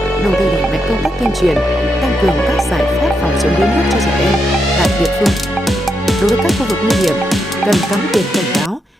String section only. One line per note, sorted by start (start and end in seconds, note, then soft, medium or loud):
0.00 3.17 F#4 medium
0.00 1.53 A4 medium
1.56 3.19 D4 medium
1.56 3.19 B4 medium
3.21 4.83 C#3 medium
3.21 4.83 G#3 medium
3.21 4.83 F4 medium
3.21 4.83 G#4 medium
3.21 4.83 G#5 medium
4.85 8.10 F#2 medium
4.85 8.66 F#3 medium
4.85 8.10 C#4 medium
4.85 8.10 A4 medium
4.85 8.10 C#5 medium
8.14 8.66 B2 medium
8.14 8.66 D4 medium
8.14 8.66 B4 medium
8.14 8.66 F#5 medium